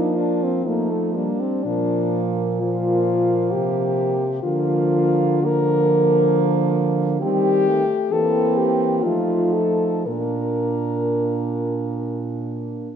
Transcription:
french horn
Already playing: F3 A#3 D4 D#4
0.15 D4 F4
0.44 C4
0.65 F3 A3 A#3 D#4
0.91 A3
1.13 G3 A#3 D4
1.40 C4
1.63 A#2 F3 D4
1.67 A#3
2.60 F3 A#3 F4
3.51 C3 G4
4.43 D3 F3 A#3 F4
5.43 F3 A#3 A#4
7.20 D#3 G3 C4 G4
7.68 A3
8.11 E3 A#3 C4 A4
8.58 G4
9.02 F3 A3 D#4 F4
9.53 A4
10.06 A#2 A#3 D4 A#4

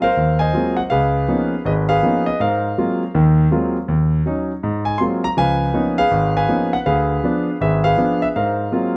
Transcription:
grand piano
Already playing: D#5
0.02 A#4 C5 F5
0.17 D#2
0.39 C5 D#5 G#5
0.53 F#3 G#3 A#3 C4 F4
0.77 F#5
0.90 C#2 G#4 B4 F5
1.28 F3 A#3 B3 C#4 D#4
1.65 G#1 G#4 B4 D#5
1.89 G#4 B4 F5
2.03 F3 A#3 B3 C#4 D#4
2.26 D#5
2.40 G#2 A#4 C5 F5
2.78 F#3 G#3 A#3 C4 F4
3.15 D#2 D#3
3.51 F#3 G#3 A#3 C4 F4
3.88 D#2
4.26 F#3 C#4 D#4
4.63 G#2
4.85 G#5
4.98 F#3 G#3 A#3 C4 F4 C6
5.24 A#5
5.37 C#2 F3 B4 F5 G#5
5.74 F3 A#3 B3 C#4 D#4
5.98 G#4 B4 F5
6.11 G#1
6.37 B4 F5 G#5
6.49 F3 A#3 B3 C#4 D#4
6.73 F#5
6.86 D2 G#4 B4 F5
7.24 F3 B3 D4
7.61 G#1 G#4 B4 E5
7.84 G#4 B4 F5
7.98 F3 B3 D4
8.22 E5
8.36 G#2 A#4 C5 F5
8.72 F#3 G#3 A#3 C4 F4

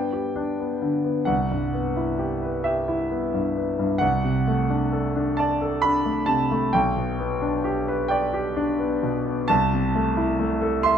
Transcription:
grand piano
Already playing: G2 B3 G5
0.13 G4
0.36 D4
0.60 B3
0.82 D3
1.04 B3
1.25 C2 F#5
1.51 G2
1.73 B3
1.97 E4
2.18 G4
2.43 B4
2.64 G4 E5
2.88 E4
3.10 B3
3.34 G2
3.56 B3
3.79 G2
3.98 C2 F#5
4.24 C3
4.47 A3
4.70 D4
4.92 A4
5.16 D4
5.37 D5 A5
5.61 A4
5.82 D4 B5
6.06 A3
6.26 C3 A5
6.51 A3
6.73 B1 G5
6.96 B2
7.19 B3
7.41 D4
7.64 G4
7.88 B4
8.08 D5 G5
8.33 G4
8.56 D4
8.79 B3
9.02 B2
9.26 B3
9.48 C2 A5
9.73 C3
9.95 A3
10.17 E4
10.39 A3
10.62 A4
10.83 E5 C6

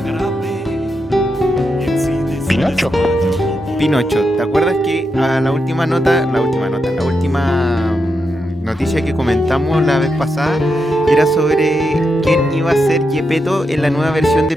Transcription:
nylon-string guitar
Already playing: A2 G3 C4
0.05 E4
0.20 G4
0.66 E4
1.10 B2 G4
1.41 C3 F#4
1.56 C#3 B3 C#4
1.88 E4
2.47 F#2
2.92 E2 A#4
3.21 F#2
3.36 G#2 G4
3.68 D#4
3.83 A#4
4.12 G#4
4.55 G4
5.14 C3 C4 E4 G4
5.44 G4
5.90 C4 E4 G4
6.06 G4
6.36 A4
6.53 A#4
6.84 B4
6.98 F2 A4
7.31 G4
7.47 F4
7.77 E4
8.80 E2 G3 D4 E4
9.28 F#4
9.70 D#3 F4
10.02 G4
10.46 A#4
10.60 D3 F4 A4
10.91 A4
11.07 A4
11.36 F4
11.51 G4
11.80 A4
11.94 E3
12.25 D3 C5
12.38 C#3
12.71 G#4
12.87 G4
13.18 B3 F4
13.77 C#3
14.08 D#3
14.22 E2 A4

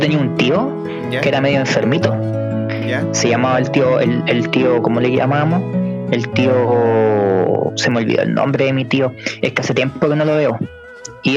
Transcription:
steel-string acoustic guitar
Already playing: E4
0.07 E3 G#4
0.36 E4
0.55 G#3
0.85 B4
1.03 B2 G#4
1.33 B4
1.52 G#3 G#4
1.82 C#5
2.01 A2 E4
2.33 C#4
2.51 A3
2.82 C#5
3.00 E3 E4
3.33 B4
3.52 C#3
3.85 D3
4.05 E3 G#4
4.39 E4
4.60 G#3
4.94 B4
5.15 B2 G#4
5.50 B4
5.73 F#3
6.08 G#3
6.32 A2
6.37 A3
6.42 C#4
6.48 E4
6.52 C#5

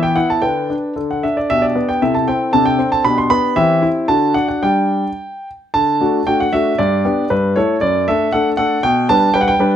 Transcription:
grand piano
Already playing: E3 B3 B4
0.03 G5
0.16 E4 F#5
0.30 A5
0.42 D3 D4 B4 G5
0.70 D4
0.96 D3 D4 A4
1.11 F#5
1.23 D4 E5
1.37 D5
1.50 B2 D4 G4 E5
1.62 D5
1.75 B3
1.89 G5
2.02 C3 E4 A4 E5
2.15 A5
2.28 C4 G5
2.53 C3 D4 A4 A5
2.66 G5
2.79 C4
2.92 A5
3.05 B2 D4 G4 B5
3.18 C6
3.30 B3 B5
3.56 E3 C4 G4 E5
3.82 E4
4.08 D3 D4 F#4 A5
4.34 D4 F#5
4.48 F#5
4.63 G3 D4 G4 G5
5.74 D3 A5
6.00 A3 D4 F#4
6.27 A3 D4 F#4 G5
6.40 F#5
6.53 A3 D4 F#4 E5
6.78 G2 D5
7.05 B3 D4 G4
7.30 G2 B4
7.56 A3 E4 A4 C#5
7.81 F#2 D5
8.08 A3 D4 A4 E5
8.32 A3 D4 A4 F#5
8.57 A3 D4 A4 F#5
8.83 B2 G5
9.09 G3 D4 B4 A5
9.34 G3 D4 B4 G5
9.41 F#5
9.48 G5
9.59 G3 D4 B4

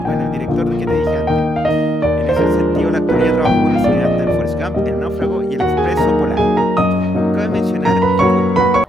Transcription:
grand piano
Already playing: A#1
0.00 G#5
0.05 D#3 A#3 D#4 G5
0.48 A#1 D3 A#3 F4
0.87 D#2 A#4
1.07 D#5
1.27 D#3 A#3 D#4 G5
1.56 F5
1.65 D#3 A#3 D#4 D#5
2.02 D#2 D5
2.29 C5
2.36 F3 G#3 D4 A#4
2.75 F3 G#3 D4
3.09 B1 F#3 B3 D#4 B4
3.16 A#4
3.21 B4
3.45 G#1 F3 B3 D#4 G5
3.75 F5
3.84 A#1 F3 C4 G#4 D5
4.05 D#5
4.27 D#2 D5
4.74 G3 A#3 G4 D#5
5.22 G3 A#3 G4
5.60 D#2 F#4 F#5
5.77 G#4 G#5
5.97 F#3 A#3 D#4 A#4 A#5
6.37 F#3 A#3 D#4 G#4 G#5
6.57 A#4 A#5
6.77 F#2 D#5 D#6
7.15 F#3 A#3 D#4
7.52 F#3 A#3 D#4
7.85 F#2 A#4 A#5
8.02 B4 B5
8.19 F#3 A#3 F#4 C#5 C#6
8.56 F#3 A#3 F#4 B4 B5
8.74 C#5 C#6

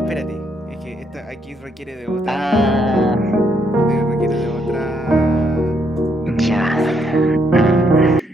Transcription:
grand piano
Already playing: D#2 F#3 A#3 D#4 D#5
2.08 F#3
2.52 D#1 D#2 G#3
2.94 F#3 D#4 F#4 A#4
3.33 G#3 D#4 F#4 A#4
3.74 D1 D2 A#3
4.20 F4 G#4 A#4
4.66 F4 G#4 A#4
5.07 D#2 D#4
5.12 D#1
5.56 D#4 F#4 A#4
5.96 D#4 F#4 A#4
6.37 D#1 D#2
6.76 D#4 F#4 A#4
7.13 D#3 D#4 F#4 A#4
7.52 B0 B1 F3
7.90 D#3 D#4 F#4 B4

